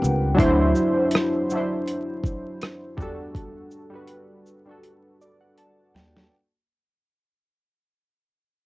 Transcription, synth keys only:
Already playing: G3 C4 D4 A#4 B4 F#5
0.35 F#3 D4 E4
0.40 C5
1.52 F#3 D4 E4
1.57 C5
2.97 G3 D4 F#4
3.02 A4
3.90 G3 D4 F#4
3.95 B4
4.65 G3 D4 F#4
4.71 A4
5.21 D5
5.40 F#5
5.58 A5
5.95 G5

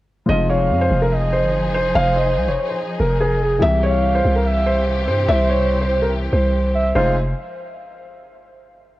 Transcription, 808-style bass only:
0.29 F1
0.70 F2
0.91 F1
1.44 G1
1.70 F1
1.95 F1
2.37 C2
2.48 F1
2.99 F1
3.62 C2
4.24 C2
5.08 G2
5.29 C2
6.33 C2
6.95 F1

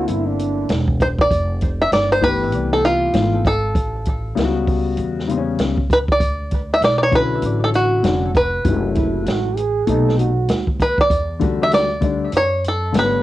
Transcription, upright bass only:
0.09 G1
0.70 E1
1.31 F1
1.92 G1
2.53 C2
3.14 G#1
3.75 A1
4.37 C#2
4.98 E2
5.59 C#2
6.20 D2
6.81 B1
7.42 A1
8.04 F1
8.65 F#1
9.26 A1
9.87 B1
10.48 D#2
11.10 E2
11.72 D2
12.33 F#2
12.94 G#1

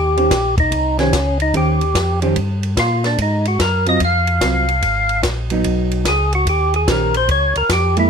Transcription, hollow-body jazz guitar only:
0.17 D#3 C#4 G4 C5
0.98 D#3 C#4 G4 C5
1.54 D#3 C#4 G4 C5
2.22 D#3 C#4 G4 C5
3.86 F#3 C4 F4
4.41 F#3 C4 F4
5.51 F#3 B3 D#4
6.88 D#3 C#4 G4 C5
7.97 G#3 A#3 E4

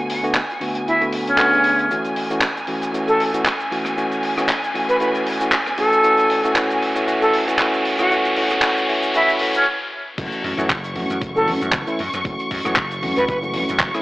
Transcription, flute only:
0.87 E4
1.27 C#4
3.08 A4
4.89 B4
5.01 B4
5.78 A4
7.21 A4
7.99 F#4
9.15 E4
9.55 C#4
11.36 A4
13.17 B4
13.28 B4

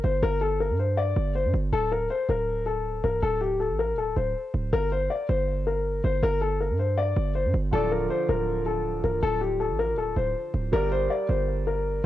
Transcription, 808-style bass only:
0.04 G1
0.23 G1
0.70 G2
1.16 G1
1.45 G2
1.54 G1
1.73 D1
2.29 D1
3.04 C1
3.23 D1
3.70 A1
3.93 D1
4.16 D1
4.54 D1
4.73 G1
5.29 G1
6.04 G1
6.23 G1
6.70 G2
7.17 G1
7.45 G2
7.54 G1
7.73 D1
8.29 D1
9.04 C1
9.23 D1
9.70 A1
9.93 D1
10.16 D1
10.54 D1
10.73 G1
11.29 G1

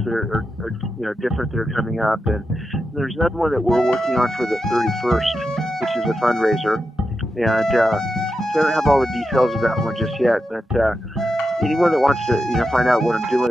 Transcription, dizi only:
3.69 E5
4.16 F#5
4.63 G#5
4.87 F#5
5.11 E5
5.34 C#5
5.58 F#5
5.81 E5
6.05 F#5
6.12 G#5
6.17 F#5
7.46 E5
7.92 F#5
8.33 B5
8.39 G#5
8.86 F#5
9.32 C#5
11.17 E5
11.62 F#5
12.08 G#5
12.54 F#5
12.60 E5
12.67 F#5
13.00 G#5

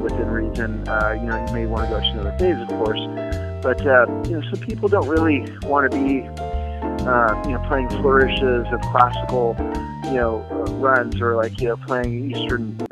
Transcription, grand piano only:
Already playing: A3 C4 D#4 G4
0.10 C5 D#5 A5
0.87 C5 D#5 G5
1.31 C5 D#5 A5
1.78 A#4 E5 G5
2.25 E5
2.43 G5
2.69 D4 E4 G4 A#4 E5 G5
3.17 G4 A#4 E5
3.64 G4 A#4 E5
4.06 A#3 D4 E4 A4
5.15 A#3 D4 E4 A4
5.63 G4 A4 D#5
5.91 A3 D4 D#4 G4 A4 C5 F5
6.38 A4 C5 F5
6.82 A3 C4 D#4 F4 A5
6.86 C5 D#5
7.28 C6
7.32 D#5 G#5
7.72 A#5
7.78 D#5
7.89 G3 G#3 C4 D#4
8.20 G#5
8.24 C5 D#5
8.66 G#5
8.82 A#5
9.11 A5
9.16 D5 E5
9.57 A#3 D4 E4 A4 G5
9.72 A#5
10.02 A#4 G5
10.07 E5
10.49 D4 E4 G4 A#4 G5
10.53 E5
12.32 A#3 D4 E4 A4
12.79 B3 E4 F4 A4

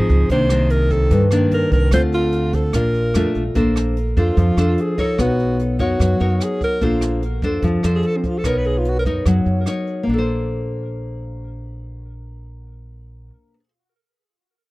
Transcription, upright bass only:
0.09 C#2
0.30 C2
1.11 G2
1.51 G2
1.71 C2
1.92 D2
2.73 A#1
3.15 F2
3.35 A#1
3.55 A#1
4.17 F2
4.37 F2
4.57 F2
5.18 B1
5.79 F#2
6.00 F#2
6.21 F#2
6.81 A#1
7.42 F2
7.63 F2
7.84 F2
8.44 B1
9.05 F#2
9.26 F#2
9.46 F#2
10.07 A#1

